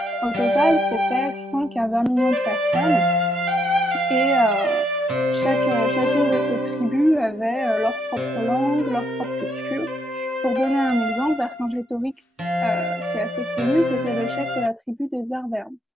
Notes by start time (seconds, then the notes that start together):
0.06 F5
0.13 D5
0.18 F5
0.34 G3 G5
0.51 G5
0.91 A#5
0.97 G5
2.16 C5
2.31 D5
2.37 C5
2.45 D5
2.73 F3 F5
2.89 F5
3.34 F5
3.48 G5
3.57 F5
3.64 G5
3.92 F5
4.52 D5
5.09 C3 C5
5.13 C5
5.41 G3
5.71 C4
6.02 D4
6.32 G4
7.48 F5
7.55 D5
8.16 C3 C5
8.25 D5
8.32 C5
8.80 A#4
9.23 C5 D5
9.39 D5
9.87 C5
10.00 C5
10.56 G5
10.63 F5
12.39 F3 F5
13.01 D5
13.47 D5
13.58 C3 C5
13.62 C5
14.05 D5
14.19 F5
14.24 D5
14.31 F5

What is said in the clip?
Au total, c'était 5 à 20 millions de personnes. Et euh, chaque, euh, chacune de ces tribus avait euh, leur propre langue, leur propre culture. Pour donner un exemple, Vercingétorix, qui est assez connu, c'était le chef de la tribu des Arvernes.